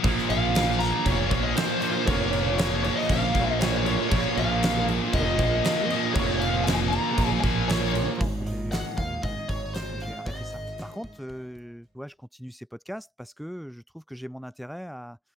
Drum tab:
CC |x-x-x-x-x-x-x-x-|x-x-x-x-x-x-x-x-|x-x-x-x-x-x-x-x-|x-x-x-x-x-x-x-x-|
HH |----------------|----------------|----------------|----------------|
SD |-o--o-------o---|----o-------o---|----o-------o---|----o-------o---|
BD |o-------o-o-----|o-------o-o-----|o-------o-o-----|o-------o-o-----|

CC |----------------|----------------|
HH |o-o-o-o-o-o-o-o-|o-o-o-o-o-o-----|
SD |----o-------o---|---oo-------o-oo|
BD |o-----o-o-o-----|o-----o-o-o-----|